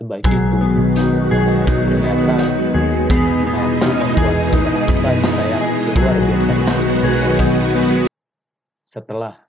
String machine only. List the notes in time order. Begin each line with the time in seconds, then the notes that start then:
0.24 D#3 F#3 G#3 B3 F#4
3.09 B2 E3 D#4 G#4
5.95 D#3 F#3 B3 F#4